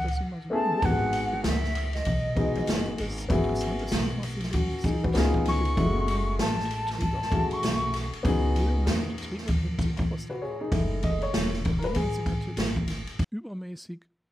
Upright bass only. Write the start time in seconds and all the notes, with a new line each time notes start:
Already playing: C#2
0.82 G#1
1.44 C#2
2.06 B1
2.56 muted upright bass stroke
2.68 F#1
2.99 G#1
3.30 G#1
3.92 B1
4.54 D#2
5.04 muted upright bass stroke
5.15 C#2
5.77 F#1
6.39 A1
7.02 G#1
7.51 muted upright bass stroke
7.63 B1
8.13 muted upright bass stroke
8.25 C#2
8.86 E2
9.49 D#2
10.72 F#1
11.33 E1
11.96 A1
12.57 G#1
13.07 muted upright bass stroke
13.19 E1